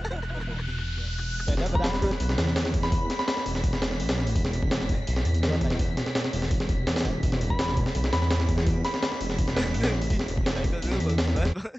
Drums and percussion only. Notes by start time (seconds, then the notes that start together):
1.48 kick, open hi-hat
1.57 snare
1.66 open hi-hat
1.75 kick
1.84 snare, open hi-hat
1.93 snare
2.02 kick, open hi-hat
2.11 snare
2.20 open hi-hat
2.29 snare
2.38 snare, open hi-hat
2.47 snare
2.56 snare, open hi-hat
2.65 snare
2.74 kick, open hi-hat
2.83 snare
2.92 kick, open hi-hat
3.10 snare, open hi-hat
3.19 snare
3.28 snare, open hi-hat
3.37 snare
3.46 open hi-hat
3.55 snare
3.64 kick, open hi-hat
3.73 snare
3.82 snare, open hi-hat
3.91 snare
4.00 open hi-hat
4.09 snare, open hi-hat
4.18 snare
4.27 open hi-hat
4.36 kick, open hi-hat
4.45 snare
4.53 open hi-hat
4.63 kick
4.71 snare, open hi-hat
4.81 snare
4.89 kick, open hi-hat
5.07 open hi-hat
5.16 snare
5.25 open hi-hat
5.34 closed hi-hat
5.43 snare, open hi-hat
5.52 snare
5.61 kick, open hi-hat
5.70 snare
5.79 kick, open hi-hat
5.97 snare, open hi-hat
6.06 snare
6.15 snare, open hi-hat
6.24 snare
6.33 open hi-hat
6.42 snare
6.51 kick, open hi-hat
6.60 snare
6.69 kick, open hi-hat
6.87 snare, open hi-hat
6.96 snare, open hi-hat
7.01 snare, open hi-hat
7.05 kick, open hi-hat
7.23 kick, open hi-hat
7.32 snare
7.41 open hi-hat
7.50 kick
7.59 snare, open hi-hat
7.68 snare
7.77 kick, open hi-hat
7.86 snare
7.95 open hi-hat
8.04 snare
8.13 snare, open hi-hat
8.22 snare
8.31 snare, open hi-hat
8.40 snare
8.49 kick, open hi-hat
8.58 snare
8.67 kick, open hi-hat
8.85 snare, open hi-hat
8.94 snare
9.03 snare, open hi-hat
9.12 snare
9.21 open hi-hat
9.30 snare
9.38 kick, open hi-hat
9.48 snare
9.56 snare, open hi-hat
9.66 snare
9.74 open hi-hat
9.84 snare, open hi-hat
9.92 snare
10.02 open hi-hat
10.10 kick, open hi-hat
10.20 snare
10.28 open hi-hat
10.38 kick
10.46 snare, open hi-hat
10.55 snare
10.64 kick, open hi-hat
10.82 open hi-hat
10.91 snare
11.00 open hi-hat
11.09 closed hi-hat
11.18 snare, open hi-hat
11.27 snare
11.36 kick, open hi-hat
11.45 snare